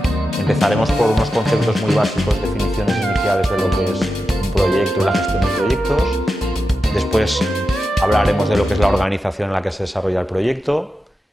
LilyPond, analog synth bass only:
\new Staff \with { instrumentName = "Analog synth bass" } { \clef bass \time 4/4 \key g \minor \tempo 4 = 106 d,8 r16 d16 r16 d,16 d8 d16 r16 d16 bes,16 r16 d16 r16 fis,,16 | g,,8 g,,8 bes,,8 r8. g,,16 g,8 g,,8 f,,8 | g,,8 r16 g,16 r16 g,,16 g,8 g,,8 c,8 r16 bes,,16 bes,,16 c,16 | d,8 d,8 fis,8 r8. d,16 d8 d,8 c,8 | }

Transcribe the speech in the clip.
Empezaremos por unos conceptos muy básicos, definiciones iniciales de lo que es un proyecto y la gestión de proyectos. Después hablaremos de lo que es la organización en la que se desarrolla el proyecto.